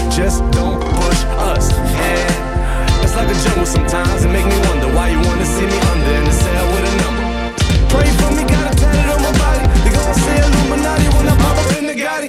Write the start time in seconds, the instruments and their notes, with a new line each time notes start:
Already playing: 808-style bass C2, supersaw synth A#3 F4 G4 C5 G5
0.92 808-style bass F1, supersaw synth C4 F4 A4 E5 A5
2.56 808-style bass F1
4.20 808-style bass A#1, supersaw synth A#3 F4 A4 D5 A5
5.85 808-style bass A#1
7.70 808-style bass G1, supersaw synth C4 G4 A#4 F5 A5, kick, snare, closed hi-hat
7.90 supersaw synth C4 G4 A#4 F5 G5, closed hi-hat
8.01 kick
8.11 snare, closed hi-hat
8.21 supersaw synth C4 G4 A#4 F5 A#5, closed hi-hat
8.26 closed hi-hat
8.31 closed hi-hat
8.35 closed hi-hat
8.38 supersaw synth C4 G4 A#4 F5 A#5, closed hi-hat
8.52 snare, closed hi-hat
8.72 supersaw synth C4 G4 A#4 F5 A#5, kick, closed hi-hat
8.83 808-style bass A1
8.93 kick, snare, closed hi-hat
9.03 supersaw synth C4 G4 A#4 F5 A5
9.14 closed hi-hat
9.19 closed hi-hat
9.34 supersaw synth C4 A#4, kick, snare, closed hi-hat
9.55 supersaw synth C4 G4 A#4 F5 G5, closed hi-hat
9.65 808-style bass A#1, kick
9.75 snare, closed hi-hat
9.86 supersaw synth C4 G4 A#4 F5 A#5, closed hi-hat
9.91 closed hi-hat
9.96 closed hi-hat
9.99 closed hi-hat
10.03 supersaw synth C4 G4 A#4 F5 A#5, closed hi-hat
10.16 snare, closed hi-hat
10.37 supersaw synth C4 G4 A#4 A#5, kick, closed hi-hat
10.58 snare, closed hi-hat
10.68 supersaw synth C4 G4 A#4 F5 A#5
10.78 808-style bass C2, closed hi-hat
10.83 closed hi-hat
10.99 supersaw synth C4 A#4 F5, kick, snare, closed hi-hat
11.19 supersaw synth C4 G4 A#4 F5 A5, closed hi-hat
11.29 808-style bass F2, kick
11.40 snare, closed hi-hat
11.50 supersaw synth C4 G4 A#4 F5 C6, closed hi-hat
11.55 closed hi-hat
11.60 closed hi-hat
11.64 closed hi-hat
11.67 closed hi-hat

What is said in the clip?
Just don't push us. And it's like a jungle sometimes. It make me wonder why you wanna see me under in the cell with a number. Pray for me, got it tatted on my body. They gon' say Illuminati when I pop up in the Gotti.